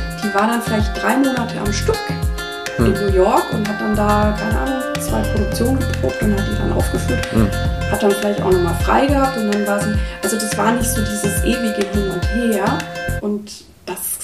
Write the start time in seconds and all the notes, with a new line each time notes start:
Already playing: F4 G4 C5
0.11 shaker
0.22 G4, shaker
0.38 finger snap
0.52 shaker
0.66 F4, low conga, shaker
0.80 kick, shaker
0.95 C5
1.09 shaker
1.24 F4, shaker
1.37 finger snap, low conga, shaker
1.65 F1 F4, shaker
1.82 shaker
1.94 G#4, shaker
2.09 low conga
2.23 kick, shaker
2.38 F4, shaker
2.52 shaker
2.66 C5, finger snap
2.80 kick, low conga, shaker
2.95 F4, shaker
3.08 kick, shaker
3.37 F4, shaker
3.52 low conga, shaker
3.65 G4, finger snap, shaker
3.94 F1, shaker
4.09 F4, shaker
4.22 kick, low conga, shaker
4.38 C5
4.51 kick, shaker
4.66 D4, shaker
4.80 shaker
4.95 finger snap, low conga
5.08 F1 C4, shaker
5.24 C5, shaker
5.37 F1 C5, kick, shaker
5.52 low conga
5.65 shaker
5.80 F4, shaker
5.94 finger snap, shaker
6.09 C5
6.22 G#1, low conga, shaker
6.37 F4, shaker
6.51 F1, shaker
6.80 F4, kick, shaker
6.95 low conga, shaker
7.08 C5, shaker
7.23 finger snap
7.37 F1, kick, shaker
7.52 F4, shaker
7.65 kick, low conga, shaker
7.81 C5
7.94 shaker
8.10 F4, shaker
8.22 finger snap, shaker
8.38 low conga
8.51 F1 F4, shaker
8.68 shaker
8.80 C5, kick, shaker
9.08 kick, low conga, shaker
9.24 F4, shaker
9.38 shaker
9.52 C5, finger snap
9.66 shaker
9.81 F4, low conga, shaker
9.94 kick, shaker
10.23 F4, shaker
10.39 shaker
10.51 C5, finger snap, low conga, shaker
10.80 F1, shaker
10.95 F4, shaker
11.10 shaker
11.24 C5, low conga
11.37 kick, shaker
11.52 F4, shaker
11.67 shaker
11.81 finger snap
11.94 F4, kick, low conga, shaker
12.11 shaker
12.22 C5, kick, shaker
12.52 shaker
12.66 F4, low conga, shaker
12.80 finger snap, shaker
12.95 C5
13.08 F1, shaker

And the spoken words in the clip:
die war dann vielleicht drei Monate am Stück hm. in New York und hat dann da, keine Ahnung, zwei Produktionen geprobt und hat die dann aufgeführt. Hm. Hat dann vielleicht auch nochmal frei gehabt und dann war sie, also das war nicht so dieses ewige Hin und Her und das